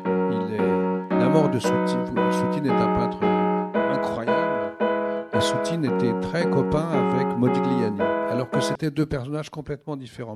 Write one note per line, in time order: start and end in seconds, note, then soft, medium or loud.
0.05 0.40 F#3 medium
0.05 0.40 C#4 medium
0.05 0.40 A#4 medium
0.58 0.93 F#3 medium
0.58 0.93 C#4 medium
0.58 0.93 A#4 medium
1.10 1.46 F#3 medium
1.10 1.46 C#4 medium
1.10 1.46 D#4 loud
1.64 1.99 F#3 medium
1.64 1.99 D#4 medium
1.64 1.99 B4 medium
2.16 2.51 F#3 medium
2.16 2.52 D#4 medium
2.16 2.52 B4 medium
2.68 3.04 F#3 medium
2.68 3.04 D#4 medium
2.68 3.04 G#4 loud
3.22 3.57 F#3 medium
3.22 3.57 D#4 medium
3.22 3.57 G#4 loud
3.74 4.10 G#3 medium
3.74 4.10 E4 medium
3.74 4.10 B4 medium
4.27 4.63 G#3 medium
4.27 4.63 E4 medium
4.27 4.63 B4 loud
4.80 5.16 G#3 medium
4.80 5.16 E4 medium
4.80 5.16 B4 medium
5.33 5.69 G#3 medium
5.33 5.69 E4 medium
5.33 5.69 B4 medium
5.87 6.22 F#3 medium
5.87 6.22 C#4 medium
5.87 6.23 A#4 medium
6.40 6.75 F#3 medium
6.40 6.76 C#4 medium
6.40 6.76 A#4 medium
6.93 7.28 F#3 medium
6.93 7.29 C#4 medium
6.93 7.29 G#4 medium
7.46 7.81 F#3 medium
7.46 7.82 C#4 medium
7.46 7.82 G#4 medium
7.99 8.34 G#3 medium
7.99 8.35 E4 medium
7.99 8.35 B4 medium
8.52 8.75 G#3 medium
8.52 8.75 E4 medium
8.52 8.75 B4 medium